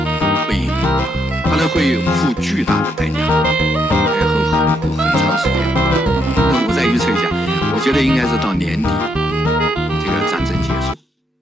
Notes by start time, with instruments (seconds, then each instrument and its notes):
Already playing: fingered electric bass D#2
0.06 alto saxophone D#4
0.20 fingered electric bass G2, transistor combo organ A#3 D#4 G4, alto saxophone D#4, high conga, short guiro
0.35 short guiro
0.51 fingered electric bass C2, long guiro
0.68 alto saxophone E4
0.82 transistor combo organ C4 E4 G4, alto saxophone A#4, high conga, short guiro
0.98 alto saxophone C5, short guiro
1.14 fingered electric bass C2, long guiro
1.31 alto saxophone E5
1.44 fingered electric bass E2, transistor combo organ C4 E4 G4, alto saxophone C5, high conga, low conga, short guiro
1.61 alto saxophone C5, short guiro
1.76 fingered electric bass F2, cowbell, long guiro
2.06 transistor combo organ C4 F4 G#4, high conga, short guiro
2.22 short guiro
2.37 fingered electric bass F2, cowbell, long guiro
2.67 fingered electric bass G#2, transistor combo organ C4 F4 G#4, high conga, short guiro
2.84 short guiro
2.98 fingered electric bass D#2, cowbell, long guiro
3.15 alto saxophone D#4
3.28 transistor combo organ A#3 D#4 G4, alto saxophone A#4, high conga, short guiro
3.43 alto saxophone C5, high conga, short guiro
3.60 fingered electric bass D#2, cowbell, long guiro
3.76 alto saxophone D#5
3.90 fingered electric bass G2, transistor combo organ A#3 D#4 G4, alto saxophone C5, high conga, low conga, short guiro
4.06 alto saxophone A#4, short guiro
4.21 fingered electric bass D#2, cowbell, long guiro
4.52 transistor combo organ A#3 D#4 G4, high conga, short guiro
4.67 high conga, short guiro
4.82 fingered electric bass D#2, cowbell, long guiro
4.99 alto saxophone F5
5.14 fingered electric bass G2, transistor combo organ A#3 D#4 G4, alto saxophone C5, high conga, low timbale, short guiro
5.30 alto saxophone F5, short guiro
5.44 fingered electric bass C2, alto saxophone C5, cowbell, high timbale, long guiro
5.55 high timbale
5.60 alto saxophone E4
5.65 high timbale
5.75 transistor combo organ C4 E4 G4, alto saxophone C5, high conga, low timbale, short guiro
5.86 high timbale
5.91 alto saxophone B4, high conga, short guiro
5.96 high timbale
6.06 fingered electric bass C2, alto saxophone A#4, cowbell, low conga, long guiro
6.16 low timbale
6.22 alto saxophone C4
6.27 low timbale
6.36 fingered electric bass C2, transistor combo organ C4 E4 G4, alto saxophone A#4, high conga, low conga, low timbale, short guiro
6.47 low timbale
6.53 alto saxophone E4, low timbale, short guiro
6.68 fingered electric bass F2, alto saxophone F4, high conga, long guiro
6.84 alto saxophone G#4, high conga
6.99 transistor combo organ C4 F4 G#4, alto saxophone A#4, high conga, short guiro
7.14 alto saxophone G#4, short guiro
7.30 fingered electric bass F2, alto saxophone F4, high conga, long guiro
7.46 alto saxophone G4, high conga
7.61 fingered electric bass G#2, transistor combo organ C4 F4 G#4, high conga, short guiro
7.73 alto saxophone A#4, short guiro
7.78 alto saxophone G#4
7.92 fingered electric bass D#2, alto saxophone D#4, long guiro
8.08 alto saxophone D#4, high conga, low conga
8.22 transistor combo organ A#3 D#4 G4, alto saxophone D#4, high conga, short guiro
8.39 short guiro
8.53 fingered electric bass D#2, high conga, long guiro
8.69 high conga
8.84 fingered electric bass G2, transistor combo organ A#3 D#4 G4, high conga, low conga, short guiro
8.99 alto saxophone F4, short guiro
9.15 fingered electric bass D#2, alto saxophone G4, high conga, long guiro
9.30 alto saxophone G#4, high conga
9.45 transistor combo organ A#3 D#4 A#4, alto saxophone A#4, high conga, short guiro
9.60 alto saxophone G#4, short guiro
9.75 fingered electric bass D#2, alto saxophone F4, high conga, long guiro
9.89 alto saxophone G4, high conga
10.07 fingered electric bass G2, transistor combo organ A#3 D#4 G4, high conga, short guiro
10.21 alto saxophone G#4, short guiro
10.37 fingered electric bass C2, alto saxophone E4, long guiro
10.53 alto saxophone E4, high conga, low conga
10.68 transistor combo organ C4 E4 G4, alto saxophone E4, high conga, short guiro
10.85 short guiro